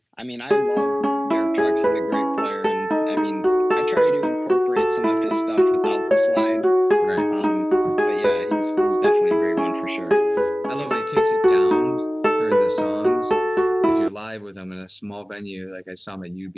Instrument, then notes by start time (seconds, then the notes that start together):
ukulele
0.50 G#4
0.76 C#4
1.04 C#4
1.31 E4
1.58 G#4
1.84 B4
2.12 C#4
2.38 A4
2.64 A4
2.91 D#4
3.17 D#4
3.44 F#4
3.71 A4
3.97 B4
4.23 D#4
4.50 F#4
4.76 A4
5.04 E4
5.31 E4
5.58 F#4
5.84 A4
6.11 C#5
6.36 E4
6.63 F#4
6.90 G#4
7.17 D#4
7.44 D#4
7.71 F#4
7.98 G#4
8.24 B4
8.51 D#4
8.77 F#4
9.04 G#4
9.31 E4
9.57 C#4
10.11 G#4
10.37 B4
10.64 C#4
10.91 A4
11.17 A4
11.44 F#4
11.71 D#4
12.24 A4
12.52 B4
12.78 D#4
13.05 F#4
13.31 A4
13.57 F#4
13.84 E4